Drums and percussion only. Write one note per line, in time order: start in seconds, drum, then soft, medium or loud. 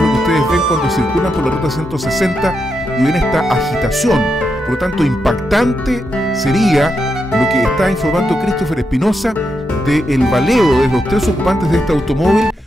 0.15 djembe slap medium
0.24 djembe slap soft
0.33 djembe slap soft
0.50 djembe tone medium
0.50 djembe bass medium
0.58 djembe slap medium
0.84 djembe bass soft
1.00 djembe bass soft
1.17 djembe slap medium
1.34 djembe slap medium
9.70 djembe tone medium
9.70 djembe bass medium
9.78 djembe slap soft
9.95 djembe slap soft
10.21 djembe tone medium
10.21 djembe bass medium
10.38 djembe slap medium
10.72 djembe tone medium
10.72 djembe bass medium
10.80 djembe slap soft
10.88 djembe slap soft
11.23 djembe slap medium
11.23 djembe tone medium
11.23 djembe bass medium
11.65 djembe slap medium
11.73 djembe tone medium
11.73 djembe bass medium
11.82 djembe slap soft
11.99 djembe slap soft
12.24 djembe tone medium
12.24 djembe bass medium
12.42 djembe slap medium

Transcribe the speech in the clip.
lo que ustedes ven cuando circulan por la ruta 160 y ven esta agitación. Por lo tanto, impactante sería lo que está informando Christopher Espinosa del el baleo de los tres ocupantes de este automóvil.